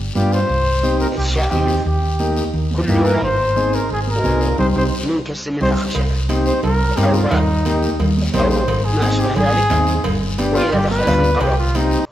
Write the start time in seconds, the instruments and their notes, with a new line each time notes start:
0.15 fingered electric bass G2, transistor combo organ B3 D4 F4, trumpet G4, high conga, short guiro
0.32 trumpet C5, short guiro
0.49 fingered electric bass C2, long guiro
0.83 transistor combo organ C4 D#4 G4, high conga, short guiro
1.00 trumpet A#4, short guiro
1.16 fingered electric bass C2, trumpet G4, long guiro
1.33 trumpet G4
1.51 fingered electric bass D#2, transistor combo organ C4 D#4 G4, high conga, short guiro
1.68 short guiro
1.85 fingered electric bass D#2, trumpet G4, long guiro
2.19 transistor combo organ A#3 D#4 G4, high conga, short guiro
2.36 short guiro
2.54 fingered electric bass D#2, long guiro
2.71 high conga
2.88 fingered electric bass G2, transistor combo organ A#3 D#4 F4, trumpet G4, high conga, short guiro
3.05 trumpet A#4, short guiro
3.22 fingered electric bass G#1, trumpet C5, long guiro
3.56 transistor combo organ C4 D#4 G#4, high conga, short guiro
3.73 trumpet A#4, short guiro
3.90 fingered electric bass G#1, trumpet G#4, long guiro
4.07 trumpet A#4, high conga
4.24 fingered electric bass C2, transistor combo organ C4 D#4 G#4, high conga, short guiro
4.41 short guiro
4.58 fingered electric bass C2, transistor combo organ C4 D#4 G4, trumpet C5, low conga, long guiro
4.75 fingered electric bass C2, transistor combo organ C4 D#4 G4, trumpet C5, low conga, long guiro
5.61 fingered electric bass C2, transistor combo organ C4 D#4 G4, trumpet C5, low conga, long guiro
5.95 fingered electric bass C2, cowbell, long guiro
6.29 transistor combo organ C4 D#4 G4, cowbell, high conga, short guiro
6.46 trumpet C5, short guiro
6.63 fingered electric bass C2, trumpet A#4, cowbell, low conga, long guiro
6.97 fingered electric bass G2, transistor combo organ C4 D#4 A#4, trumpet G4, cowbell, high conga, short guiro
7.14 trumpet F4, short guiro
7.31 fingered electric bass D#2, trumpet D#4, cowbell, low conga, long guiro
7.65 transistor combo organ A#3 D#4 G4, cowbell, high conga, short guiro
7.82 short guiro
8.00 fingered electric bass D#2, cowbell, low conga, long guiro
8.17 high conga
8.34 fingered electric bass A#1, transistor combo organ A#3 D#4 G4, trumpet C5, cowbell, high conga, low conga, short guiro
8.51 trumpet C5, short guiro
8.68 fingered electric bass G#1, cowbell, long guiro
8.85 trumpet G#4
9.01 transistor combo organ C4 D#4 G#4, cowbell, high conga, short guiro
9.19 trumpet G4, short guiro
9.36 fingered electric bass G#1, trumpet G#4, cowbell, low conga, long guiro
9.53 high conga
9.70 fingered electric bass D#2, transistor combo organ C4 D#4 G#4, cowbell, high conga, low timbale, short guiro
9.87 short guiro
10.04 fingered electric bass G1, cowbell, low conga, long guiro
10.38 transistor combo organ B3 D4 G4, cowbell, high conga, short guiro
10.55 trumpet F4, short guiro
10.72 fingered electric bass G1, trumpet G4, cowbell, low conga, long guiro
10.90 trumpet B4, high conga
11.06 fingered electric bass D2, transistor combo organ B3 D4 F4, cowbell, high conga, low conga, short guiro
11.24 short guiro
11.41 fingered electric bass C2, trumpet G4, cowbell, long guiro
11.58 trumpet F4
11.75 transistor combo organ C4 D#4 G4, trumpet D#4, cowbell, high conga, short guiro
11.91 short guiro